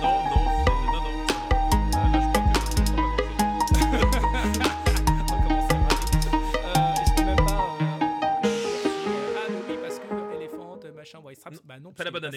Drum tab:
HH |------------------------------------------------------------------------------------------------|x-----------x-----------------------x-----------x--x--x--x--x-----x-----------------------------|x-----------x---x---x---x-----------------x-----------------------x-----------------o-----x-----|x-----------x-----------------------x-----------x--x--x--x--x-----x-----------------------------|
CP |------------------------------------------------------------------------x-----------------------|------------------------------------------------x-----------------------------------------------|------------------------------------------------------------------------x-----------------------|------------------------------------------------x-----------------------------------------------|
SD |------------------------------------r-----------------------------------o-----------r-----------|------------------------------------r-----------o-----------------------------------r-----------|------------------------------------r-----------------------------------o-----------r-----------|------------------------------------r-----------o-----------------------------------r-----------|

HH |x-----------x-----x-----x-----------------x-----------------------------------------------------|------------------------------------------------------------------------------------------------|------------------------------------------------------------------------------------------------|
CP |------------------------------------------------------------------------------------------------|------------------------------------------------------------------------------------------------|------------------------------------------------------------------------------------------------|
SD |------------------------------------r-----------------------------------------------------------|------------------------------------------------------------------------------------------------|------------------------------------------------------------------------------------------------|